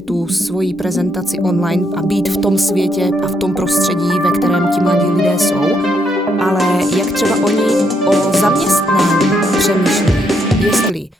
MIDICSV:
0, 0, Header, 1, 8, 480
1, 0, Start_track
1, 0, Tempo, 434783
1, 1525, Time_signature, 4, 2, 24, 8
1, 12029, End_track
2, 0, Start_track
2, 0, Title_t, "Analog synth pad"
2, 0, Program_c, 0, 89
2, 0, Note_on_c, 0, 62, 78
2, 0, Note_on_c, 0, 67, 73
2, 281, Note_on_c, 0, 79, 71
2, 314, Note_on_c, 0, 86, 87
2, 3526, Note_on_c, 0, 84, 86
2, 3670, Note_off_c, 0, 86, 0
2, 4542, Note_on_c, 0, 77, 71
2, 4685, Note_off_c, 0, 79, 0
2, 7416, Note_on_c, 0, 86, 88
2, 7805, Note_on_c, 0, 79, 76
2, 8311, Note_off_c, 0, 84, 0
2, 8868, Note_off_c, 0, 77, 0
2, 12029, Note_off_c, 0, 62, 0
2, 12029, Note_off_c, 0, 67, 0
2, 12029, Note_off_c, 0, 79, 0
2, 12029, Note_off_c, 0, 86, 0
2, 12029, End_track
3, 0, Start_track
3, 0, Title_t, "Analog synth lead"
3, 0, Program_c, 1, 81
3, 3445, Note_on_c, 1, 74, 97
3, 3556, Note_off_c, 1, 74, 0
3, 4045, Note_on_c, 1, 74, 94
3, 4267, Note_off_c, 1, 74, 0
3, 4525, Note_on_c, 1, 74, 99
3, 4747, Note_off_c, 1, 74, 0
3, 5005, Note_on_c, 1, 77, 95
3, 5171, Note_off_c, 1, 77, 0
3, 5365, Note_on_c, 1, 74, 94
3, 5531, Note_off_c, 1, 74, 0
3, 5725, Note_on_c, 1, 75, 88
3, 5836, Note_off_c, 1, 75, 0
3, 5965, Note_on_c, 1, 74, 87
3, 6076, Note_off_c, 1, 74, 0
3, 6205, Note_on_c, 1, 74, 86
3, 6316, Note_off_c, 1, 74, 0
3, 6445, Note_on_c, 1, 72, 88
3, 6556, Note_off_c, 1, 72, 0
3, 6684, Note_on_c, 1, 71, 93
3, 6851, Note_off_c, 1, 71, 0
3, 7045, Note_on_c, 1, 67, 87
3, 7156, Note_off_c, 1, 67, 0
3, 7285, Note_on_c, 1, 72, 101
3, 7396, Note_off_c, 1, 72, 0
3, 7885, Note_on_c, 1, 72, 97
3, 8107, Note_off_c, 1, 72, 0
3, 8365, Note_on_c, 1, 72, 97
3, 8586, Note_off_c, 1, 72, 0
3, 8844, Note_on_c, 1, 74, 98
3, 9011, Note_off_c, 1, 74, 0
3, 9205, Note_on_c, 1, 74, 96
3, 9371, Note_off_c, 1, 74, 0
3, 9565, Note_on_c, 1, 74, 91
3, 9676, Note_off_c, 1, 74, 0
3, 9804, Note_on_c, 1, 72, 91
3, 9915, Note_off_c, 1, 72, 0
3, 10045, Note_on_c, 1, 72, 89
3, 10156, Note_off_c, 1, 72, 0
3, 10285, Note_on_c, 1, 68, 89
3, 10396, Note_off_c, 1, 68, 0
3, 10525, Note_on_c, 1, 67, 97
3, 10691, Note_off_c, 1, 67, 0
3, 10885, Note_on_c, 1, 68, 85
3, 10996, Note_off_c, 1, 68, 0
3, 11124, Note_on_c, 1, 74, 99
3, 11236, Note_off_c, 1, 74, 0
3, 11725, Note_on_c, 1, 74, 99
3, 11947, Note_off_c, 1, 74, 0
3, 12029, End_track
4, 0, Start_track
4, 0, Title_t, "Ambient pad"
4, 0, Program_c, 2, 92
4, 0, Note_on_c, 2, 55, 77
4, 0, Note_on_c, 2, 62, 76
4, 7271, Note_off_c, 2, 55, 0
4, 7271, Note_off_c, 2, 62, 0
4, 7285, Note_on_c, 2, 55, 77
4, 7285, Note_on_c, 2, 62, 76
4, 12029, Note_off_c, 2, 55, 0
4, 12029, Note_off_c, 2, 62, 0
4, 12029, End_track
5, 0, Start_track
5, 0, Title_t, "Synth arpeggio sound"
5, 0, Program_c, 3, 84
5, 85, Note_on_c, 3, 59, 84
5, 120, Note_off_c, 3, 59, 0
5, 325, Note_on_c, 3, 55, 77
5, 412, Note_off_c, 3, 55, 0
5, 445, Note_on_c, 3, 56, 77
5, 503, Note_off_c, 3, 56, 0
5, 685, Note_on_c, 3, 62, 75
5, 720, Note_off_c, 3, 62, 0
5, 925, Note_on_c, 3, 56, 77
5, 1012, Note_off_c, 3, 56, 0
5, 1045, Note_on_c, 3, 59, 78
5, 1080, Note_off_c, 3, 59, 0
5, 1285, Note_on_c, 3, 62, 75
5, 1372, Note_off_c, 3, 62, 0
5, 1525, Note_on_c, 3, 55, 83
5, 1583, Note_off_c, 3, 55, 0
5, 1645, Note_on_c, 3, 53, 77
5, 1703, Note_off_c, 3, 53, 0
5, 1885, Note_on_c, 3, 55, 74
5, 1972, Note_off_c, 3, 55, 0
5, 2125, Note_on_c, 3, 56, 77
5, 2183, Note_off_c, 3, 56, 0
5, 2245, Note_on_c, 3, 55, 78
5, 2303, Note_off_c, 3, 55, 0
5, 2485, Note_on_c, 3, 55, 84
5, 2543, Note_off_c, 3, 55, 0
5, 2605, Note_on_c, 3, 56, 75
5, 2663, Note_off_c, 3, 56, 0
5, 2725, Note_on_c, 3, 55, 75
5, 2783, Note_off_c, 3, 55, 0
5, 2965, Note_on_c, 3, 68, 77
5, 3023, Note_off_c, 3, 68, 0
5, 3085, Note_on_c, 3, 56, 75
5, 3143, Note_off_c, 3, 56, 0
5, 3326, Note_on_c, 3, 56, 76
5, 3383, Note_off_c, 3, 56, 0
5, 3565, Note_on_c, 3, 55, 76
5, 3600, Note_off_c, 3, 55, 0
5, 3685, Note_on_c, 3, 67, 77
5, 3743, Note_off_c, 3, 67, 0
5, 3925, Note_on_c, 3, 59, 83
5, 3960, Note_off_c, 3, 59, 0
5, 4165, Note_on_c, 3, 55, 76
5, 4252, Note_off_c, 3, 55, 0
5, 4285, Note_on_c, 3, 56, 78
5, 4343, Note_off_c, 3, 56, 0
5, 4525, Note_on_c, 3, 62, 73
5, 4560, Note_off_c, 3, 62, 0
5, 4765, Note_on_c, 3, 56, 78
5, 4852, Note_off_c, 3, 56, 0
5, 4885, Note_on_c, 3, 59, 83
5, 4919, Note_off_c, 3, 59, 0
5, 5124, Note_on_c, 3, 62, 76
5, 5212, Note_off_c, 3, 62, 0
5, 5365, Note_on_c, 3, 55, 83
5, 5423, Note_off_c, 3, 55, 0
5, 5484, Note_on_c, 3, 53, 75
5, 5543, Note_off_c, 3, 53, 0
5, 5724, Note_on_c, 3, 55, 74
5, 5812, Note_off_c, 3, 55, 0
5, 5964, Note_on_c, 3, 56, 77
5, 6023, Note_off_c, 3, 56, 0
5, 6085, Note_on_c, 3, 55, 78
5, 6143, Note_off_c, 3, 55, 0
5, 6324, Note_on_c, 3, 55, 81
5, 6383, Note_off_c, 3, 55, 0
5, 6444, Note_on_c, 3, 56, 74
5, 6502, Note_off_c, 3, 56, 0
5, 6564, Note_on_c, 3, 67, 75
5, 6622, Note_off_c, 3, 67, 0
5, 6804, Note_on_c, 3, 67, 80
5, 6862, Note_off_c, 3, 67, 0
5, 6925, Note_on_c, 3, 56, 102
5, 6983, Note_off_c, 3, 56, 0
5, 7165, Note_on_c, 3, 55, 76
5, 7223, Note_off_c, 3, 55, 0
5, 7405, Note_on_c, 3, 55, 78
5, 7439, Note_off_c, 3, 55, 0
5, 7524, Note_on_c, 3, 67, 79
5, 7582, Note_off_c, 3, 67, 0
5, 7765, Note_on_c, 3, 59, 83
5, 7800, Note_off_c, 3, 59, 0
5, 8005, Note_on_c, 3, 55, 78
5, 8092, Note_off_c, 3, 55, 0
5, 8125, Note_on_c, 3, 56, 75
5, 8183, Note_off_c, 3, 56, 0
5, 8364, Note_on_c, 3, 62, 79
5, 8399, Note_off_c, 3, 62, 0
5, 8604, Note_on_c, 3, 56, 78
5, 8691, Note_off_c, 3, 56, 0
5, 8725, Note_on_c, 3, 59, 82
5, 8759, Note_off_c, 3, 59, 0
5, 8965, Note_on_c, 3, 62, 76
5, 9052, Note_off_c, 3, 62, 0
5, 9205, Note_on_c, 3, 55, 84
5, 9263, Note_off_c, 3, 55, 0
5, 9324, Note_on_c, 3, 53, 82
5, 9383, Note_off_c, 3, 53, 0
5, 9564, Note_on_c, 3, 55, 75
5, 9651, Note_off_c, 3, 55, 0
5, 9805, Note_on_c, 3, 56, 78
5, 9863, Note_off_c, 3, 56, 0
5, 9925, Note_on_c, 3, 55, 80
5, 9983, Note_off_c, 3, 55, 0
5, 10165, Note_on_c, 3, 55, 84
5, 10223, Note_off_c, 3, 55, 0
5, 10285, Note_on_c, 3, 56, 73
5, 10343, Note_off_c, 3, 56, 0
5, 10405, Note_on_c, 3, 55, 75
5, 10463, Note_off_c, 3, 55, 0
5, 10645, Note_on_c, 3, 68, 81
5, 10703, Note_off_c, 3, 68, 0
5, 10765, Note_on_c, 3, 56, 75
5, 10823, Note_off_c, 3, 56, 0
5, 11005, Note_on_c, 3, 56, 78
5, 11063, Note_off_c, 3, 56, 0
5, 11245, Note_on_c, 3, 55, 82
5, 11280, Note_off_c, 3, 55, 0
5, 11365, Note_on_c, 3, 67, 82
5, 11423, Note_off_c, 3, 67, 0
5, 11605, Note_on_c, 3, 59, 87
5, 11640, Note_off_c, 3, 59, 0
5, 11845, Note_on_c, 3, 55, 76
5, 11932, Note_off_c, 3, 55, 0
5, 11965, Note_on_c, 3, 56, 78
5, 12023, Note_off_c, 3, 56, 0
5, 12029, End_track
6, 0, Start_track
6, 0, Title_t, "Analog synth bass"
6, 0, Program_c, 4, 38
6, 7525, Note_on_c, 4, 31, 92
6, 7596, Note_off_c, 4, 31, 0
6, 7645, Note_on_c, 4, 31, 83
6, 7716, Note_off_c, 4, 31, 0
6, 8005, Note_on_c, 4, 43, 90
6, 8076, Note_off_c, 4, 43, 0
6, 8125, Note_on_c, 4, 31, 80
6, 8196, Note_off_c, 4, 31, 0
6, 8485, Note_on_c, 4, 31, 99
6, 8557, Note_off_c, 4, 31, 0
6, 8605, Note_on_c, 4, 31, 82
6, 8676, Note_off_c, 4, 31, 0
6, 8965, Note_on_c, 4, 31, 92
6, 9036, Note_off_c, 4, 31, 0
6, 9085, Note_on_c, 4, 31, 82
6, 9156, Note_off_c, 4, 31, 0
6, 9445, Note_on_c, 4, 29, 94
6, 9516, Note_off_c, 4, 29, 0
6, 9565, Note_on_c, 4, 29, 82
6, 9636, Note_off_c, 4, 29, 0
6, 9925, Note_on_c, 4, 31, 94
6, 9996, Note_off_c, 4, 31, 0
6, 10045, Note_on_c, 4, 31, 79
6, 10116, Note_off_c, 4, 31, 0
6, 10405, Note_on_c, 4, 31, 100
6, 10476, Note_off_c, 4, 31, 0
6, 10525, Note_on_c, 4, 31, 81
6, 10596, Note_off_c, 4, 31, 0
6, 10885, Note_on_c, 4, 26, 93
6, 10956, Note_off_c, 4, 26, 0
6, 11005, Note_on_c, 4, 26, 82
6, 11076, Note_off_c, 4, 26, 0
6, 11365, Note_on_c, 4, 31, 95
6, 11436, Note_off_c, 4, 31, 0
6, 11485, Note_on_c, 4, 31, 82
6, 11556, Note_off_c, 4, 31, 0
6, 11845, Note_on_c, 4, 43, 90
6, 11916, Note_off_c, 4, 43, 0
6, 11965, Note_on_c, 4, 31, 82
6, 12029, Note_off_c, 4, 31, 0
6, 12029, End_track
7, 0, Start_track
7, 0, Title_t, "Riser"
7, 0, Program_c, 5, 103
7, 7285, Note_on_c, 5, 60, 78
7, 12029, Note_off_c, 5, 60, 0
7, 12029, End_track
8, 0, Start_track
8, 0, Title_t, "Drums"
8, 7285, Note_on_c, 9, 38, 49
8, 7285, Note_on_c, 9, 42, 67
8, 7395, Note_off_c, 9, 38, 0
8, 7395, Note_off_c, 9, 42, 0
8, 7525, Note_on_c, 9, 46, 108
8, 7635, Note_off_c, 9, 46, 0
8, 7645, Note_on_c, 9, 38, 45
8, 7645, Note_on_c, 9, 42, 68
8, 7756, Note_off_c, 9, 38, 0
8, 7756, Note_off_c, 9, 42, 0
8, 7765, Note_on_c, 9, 42, 68
8, 7875, Note_off_c, 9, 42, 0
8, 8005, Note_on_c, 9, 38, 53
8, 8005, Note_on_c, 9, 46, 106
8, 8115, Note_off_c, 9, 38, 0
8, 8115, Note_off_c, 9, 46, 0
8, 8125, Note_on_c, 9, 42, 69
8, 8236, Note_off_c, 9, 42, 0
8, 8245, Note_on_c, 9, 38, 51
8, 8245, Note_on_c, 9, 42, 66
8, 8356, Note_off_c, 9, 38, 0
8, 8356, Note_off_c, 9, 42, 0
8, 8485, Note_on_c, 9, 46, 100
8, 8595, Note_off_c, 9, 46, 0
8, 8605, Note_on_c, 9, 42, 66
8, 8715, Note_off_c, 9, 42, 0
8, 8725, Note_on_c, 9, 42, 67
8, 8835, Note_off_c, 9, 42, 0
8, 8965, Note_on_c, 9, 38, 57
8, 8965, Note_on_c, 9, 46, 100
8, 9075, Note_off_c, 9, 38, 0
8, 9075, Note_off_c, 9, 46, 0
8, 9085, Note_on_c, 9, 42, 67
8, 9195, Note_off_c, 9, 42, 0
8, 9205, Note_on_c, 9, 38, 59
8, 9205, Note_on_c, 9, 42, 65
8, 9315, Note_off_c, 9, 38, 0
8, 9315, Note_off_c, 9, 42, 0
8, 9445, Note_on_c, 9, 46, 109
8, 9555, Note_off_c, 9, 46, 0
8, 9565, Note_on_c, 9, 42, 69
8, 9675, Note_off_c, 9, 42, 0
8, 9685, Note_on_c, 9, 42, 64
8, 9795, Note_off_c, 9, 42, 0
8, 9925, Note_on_c, 9, 38, 66
8, 9925, Note_on_c, 9, 46, 110
8, 10035, Note_off_c, 9, 38, 0
8, 10035, Note_off_c, 9, 46, 0
8, 10045, Note_on_c, 9, 42, 65
8, 10155, Note_off_c, 9, 42, 0
8, 10165, Note_on_c, 9, 38, 64
8, 10165, Note_on_c, 9, 42, 66
8, 10275, Note_off_c, 9, 38, 0
8, 10275, Note_off_c, 9, 42, 0
8, 10405, Note_on_c, 9, 46, 106
8, 10515, Note_off_c, 9, 46, 0
8, 10525, Note_on_c, 9, 38, 57
8, 10525, Note_on_c, 9, 42, 64
8, 10635, Note_off_c, 9, 38, 0
8, 10635, Note_off_c, 9, 42, 0
8, 10645, Note_on_c, 9, 42, 66
8, 10755, Note_off_c, 9, 42, 0
8, 10885, Note_on_c, 9, 38, 71
8, 10885, Note_on_c, 9, 46, 110
8, 10995, Note_off_c, 9, 38, 0
8, 10995, Note_off_c, 9, 46, 0
8, 11005, Note_on_c, 9, 42, 67
8, 11115, Note_off_c, 9, 42, 0
8, 11125, Note_on_c, 9, 36, 125
8, 11125, Note_on_c, 9, 38, 73
8, 11125, Note_on_c, 9, 42, 65
8, 11235, Note_off_c, 9, 36, 0
8, 11235, Note_off_c, 9, 38, 0
8, 11235, Note_off_c, 9, 42, 0
8, 11365, Note_on_c, 9, 38, 76
8, 11365, Note_on_c, 9, 46, 111
8, 11475, Note_off_c, 9, 38, 0
8, 11475, Note_off_c, 9, 46, 0
8, 11485, Note_on_c, 9, 42, 66
8, 11596, Note_off_c, 9, 42, 0
8, 11605, Note_on_c, 9, 36, 127
8, 11605, Note_on_c, 9, 38, 76
8, 11605, Note_on_c, 9, 42, 64
8, 11715, Note_off_c, 9, 36, 0
8, 11716, Note_off_c, 9, 38, 0
8, 11716, Note_off_c, 9, 42, 0
8, 11845, Note_on_c, 9, 38, 82
8, 11845, Note_on_c, 9, 46, 111
8, 11955, Note_off_c, 9, 38, 0
8, 11955, Note_off_c, 9, 46, 0
8, 11965, Note_on_c, 9, 42, 68
8, 12029, Note_off_c, 9, 42, 0
8, 12029, End_track
0, 0, End_of_file